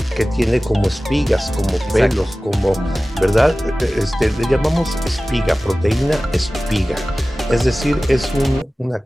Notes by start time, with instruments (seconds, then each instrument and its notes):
Already playing: 808-style bass A1, ambient pad C3 G3 A3 E4, supersaw synth A3 G4 B4 C5 A5, synth keys A3 C4 E4 G4 B4 B5
0.11 synth pluck A4 C5
0.21 808-style bass A1, supersaw synth A3 G4 B4 C5 A5, closed hi-hat
0.42 kick, snare, closed hi-hat
0.53 808-style bass A1, supersaw synth A3 G4 B4 C5 A5
0.63 closed hi-hat
0.75 synth pluck E5 G5
0.82 synth keys A3 C4 E4 G4, supersaw synth A3 G4 B4 C5 A5, kick, snare, closed hi-hat
0.86 synth keys B4
1.05 synth pluck C5 A5, closed hi-hat
1.17 808-style bass A1, supersaw synth A3 G4 B4 C5 G5
1.26 kick, snare, closed hi-hat
1.38 synth pluck E5 G5
1.46 808-style bass A1, synth keys A3 C4 E4 G4, supersaw synth A3 G4 B4 C5 A5, closed hi-hat
1.50 synth keys A4, closed hi-hat
1.59 closed hi-hat
1.64 closed hi-hat
1.69 kick, snare, closed hi-hat
1.80 synth pluck C5 A5
1.90 808-style bass A1, supersaw synth A3 G4 B4 C5 A5, closed hi-hat
2.11 kick, snare, closed hi-hat
2.22 808-style bass A1, supersaw synth A3 G4 B4 C5 A5
2.32 ambient pad D3 E3, closed hi-hat
2.51 808-style bass E1, synth keys G3 B3 D4 E4 B4, supersaw synth E4 E5 G5 B5 D6, synth pluck E5 G5, kick, snare, closed hi-hat
2.74 closed hi-hat
2.86 808-style bass E1, supersaw synth E4 E5 G5 B5 D6
2.95 kick, snare, closed hi-hat
3.14 808-style bass E1, synth keys G3 B3 D4 E4 B4, supersaw synth E4 E5 G5 B5 D6, synth pluck E5 G5, closed hi-hat
3.22 closed hi-hat
3.28 closed hi-hat
3.33 closed hi-hat
3.38 kick, snare, closed hi-hat
3.49 synth pluck G4 E5
3.59 808-style bass E1, supersaw synth E4 E5 G5 B5 D6, closed hi-hat
3.80 kick, snare, closed hi-hat
3.91 808-style bass E1, supersaw synth E4 E5 G5 B5 D6
4.01 closed hi-hat
4.13 synth pluck G5 B5
4.20 synth keys G3 B3 D4 E4, supersaw synth E4 E5 G5 B5 D6, kick, snare, closed hi-hat
4.24 synth keys B4
4.43 synth pluck G5 B5, closed hi-hat
4.55 808-style bass E1, supersaw synth E4 E5 G5 B5 D6
4.64 kick, snare, closed hi-hat
4.76 synth pluck G5 B5
4.84 808-style bass E1, synth keys G3 B3 D4 E4, supersaw synth E4 E5 G5 B5 D6, closed hi-hat
4.88 synth keys A4, closed hi-hat
4.97 closed hi-hat
5.02 closed hi-hat
5.07 kick, snare, closed hi-hat
5.18 synth pluck E5 G5
5.28 808-style bass E1, supersaw synth E4 E5 G5 B5 D6, closed hi-hat
5.49 kick, snare, closed hi-hat
5.60 808-style bass E2, supersaw synth E4 E5 G5 B5 D6
5.70 closed hi-hat
5.89 808-style bass D1, ambient pad F3 A3 C4 F4, synth keys A3 C4 D4 F4 C5, supersaw synth D4 A4 C5 E5 F5, synth pluck D5 F5, kick, snare, closed hi-hat, riser
6.12 snare, closed hi-hat
6.24 808-style bass D1, supersaw synth D4 A4 C5 E5 F5, high woodblock
6.33 kick, snare, closed hi-hat
6.52 808-style bass D1, synth keys A3 C4 D4 F4, supersaw synth D4 A4 C5 E5 F5, synth pluck D5 F5, snare, open hi-hat
6.56 synth keys C5
6.61 closed hi-hat
6.66 closed hi-hat
6.71 synth keys A3 C4, closed hi-hat
6.76 808-style bass D1, supersaw synth D4 A4 C5 E5 F5, synth keys D4 F4 C5, synth pluck D5 F5, kick, snare, closed hi-hat
6.97 snare, closed hi-hat
7.08 808-style bass D1, supersaw synth D4 A4 C5 E5 F5, high woodblock
7.18 kick, snare, closed hi-hat
7.37 808-style bass D1, synth keys A3 C4 D4 F4 C5, supersaw synth D4 A4 C5 E5 F5, synth pluck D5 F5, snare, closed hi-hat
7.51 high woodblock
7.58 synth keys A3 C4 D4 F4, supersaw synth A4 E5, synth pluck D5 F5, kick, snare, closed hi-hat
7.62 synth keys C5
7.82 snare, closed hi-hat
7.93 808-style bass D1, supersaw synth D4 A4 C5 E5 F5, high woodblock
8.03 kick, snare, closed hi-hat
8.22 808-style bass D1, synth keys A3 C4 D4 F4, supersaw synth D4 A4 C5 E5 F5, synth pluck D5 F5, snare, open hi-hat
8.26 synth keys C5, closed hi-hat
8.35 closed hi-hat
8.40 synth keys A3 C4, closed hi-hat
8.45 808-style bass D1, supersaw synth D4 A4 C5 E5, synth keys D4 F4 C5, synth pluck D5 F5, kick, snare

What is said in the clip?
que tiene como espigas, como pelos, como, ¿verdad? Este, le llamamos espiga, proteína espiga. Es decir, es una